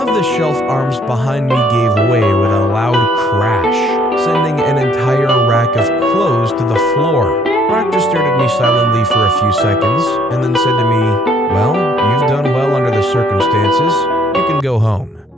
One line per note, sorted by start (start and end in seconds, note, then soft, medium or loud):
0.00 0.12 B3 medium
0.00 0.12 E4 medium
0.07 1.07 E3 medium
0.07 0.78 F#4 medium
0.07 0.30 B4 medium
0.30 1.02 B3 medium
0.30 0.76 F#4 medium
0.54 1.07 D4 medium
0.79 1.08 F#4 medium
1.02 1.73 A3 medium
1.27 2.03 D4 medium
1.50 1.98 F#4 medium
1.50 1.95 D5 medium
1.74 2.03 A3 medium
1.97 3.69 E3 medium
1.97 2.45 G4 medium
1.97 2.20 E5 loud
2.22 2.68 E4 medium
2.22 2.66 C#5 medium
2.45 2.93 G4 medium
2.70 3.16 E4 medium
2.93 3.41 G4 medium
2.93 3.61 B4 medium
3.18 3.70 E4 medium
3.41 3.88 G4 medium
3.64 3.88 B3 medium
3.64 4.11 A4 medium
3.88 7.38 B3 medium
3.88 4.35 G4 medium
4.12 4.59 D4 medium
4.12 4.37 G4 medium
4.35 4.83 G4 medium
4.35 4.41 B4 medium
4.58 5.06 D4 medium
4.58 4.81 A4 medium
4.81 5.31 G4 medium
4.81 5.30 G4 medium
5.07 5.53 D4 medium
5.29 5.78 G4 medium
5.29 5.74 D5 loud
5.54 5.83 D4 medium
5.78 7.68 E3 medium
5.78 6.25 G4 medium
5.78 6.02 E5 loud
6.02 6.49 E4 medium
6.02 6.46 C#5 loud
6.26 6.73 G4 medium
6.50 6.96 E4 medium
6.74 7.20 G4 medium
6.74 7.45 B4 medium
6.98 7.44 E4 medium
7.21 7.69 G4 medium
7.45 7.73 E4 medium
7.45 7.92 A4 medium
7.69 9.59 F#3 medium
7.69 8.15 F#4 medium
7.92 8.38 D4 medium
7.92 8.15 A4 medium
8.16 8.63 F#4 medium
8.16 8.40 B4 medium
8.39 8.86 D4 medium
8.39 8.63 C#5 medium
8.63 8.75 E4 medium
8.63 9.08 D5 loud
8.75 9.10 F#4 medium
8.87 9.34 D4 medium
9.11 9.59 F#4 medium
9.11 9.57 D5 loud
9.35 9.64 D4 medium
9.58 11.31 E3 medium
9.58 10.06 G4 medium
9.58 9.82 E5 loud
9.82 10.30 E4 medium
9.82 10.27 C#5 medium
10.07 10.54 G4 medium
10.30 10.42 D4 medium
10.42 10.77 E4 medium
10.54 11.01 G4 medium
10.54 11.28 B4 loud
10.78 11.30 E4 medium
11.01 11.50 G4 medium
11.26 11.49 B3 medium
11.26 11.74 A4 loud
11.49 14.61 B3 medium
11.49 11.97 G4 medium
11.73 12.19 D4 medium
11.73 11.98 G4 medium
11.97 12.44 G4 medium
11.97 12.22 B4 medium
12.20 12.67 D4 medium
12.20 12.28 A4 medium
12.45 12.91 G4 medium
12.45 12.92 G4 medium
12.68 13.14 D4 medium
12.92 13.39 G4 medium
12.92 13.41 G4 medium
13.15 13.44 D4 medium
13.39 14.61 E3 medium
13.39 13.86 G4 medium
13.39 13.62 B4 loud
13.63 14.09 E4 medium
13.63 14.34 B4 loud
13.87 14.34 G4 medium
14.10 14.58 E4 medium
14.35 14.61 G4 medium
14.35 14.61 C#5 loud